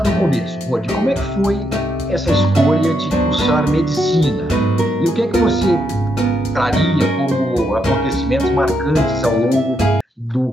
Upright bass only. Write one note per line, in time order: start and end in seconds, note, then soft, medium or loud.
0.05 0.31 F2 medium
0.88 1.14 C2 medium
1.16 1.42 C2 medium
1.44 2.23 C2 medium
2.27 2.53 G2 medium
3.11 3.37 D2 medium
3.38 3.64 D2 medium
3.66 4.46 D2 medium
4.50 4.76 G#2 medium
5.33 5.59 D#2 medium
5.61 5.87 C#2 medium
5.90 6.69 G#1 medium
6.73 6.99 F#2 medium
7.56 7.82 C#2 medium
7.84 8.10 C#2 medium
8.12 8.92 C#2 medium
8.95 9.21 C2 medium
9.79 10.01 G2 medium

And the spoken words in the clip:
do começo. Rod, como é que foi essa escolha de cursar medicina? E o que é que você traria como acontecimentos marcantes ao longo do